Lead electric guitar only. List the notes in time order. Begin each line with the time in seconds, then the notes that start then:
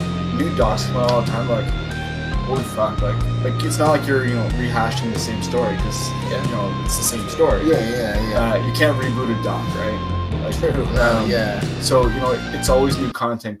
Already playing: D#5
0.60 D#5
1.04 F5
1.90 G5
2.32 C5
2.53 D#5
3.20 D#5
3.64 F5
4.51 A#5
4.93 A#4
5.56 G#4
5.79 C5
6.21 C5
7.06 D#5
7.70 G5
8.14 C5
12.05 G5
12.25 F5
12.47 G5
12.68 F5
12.91 D#5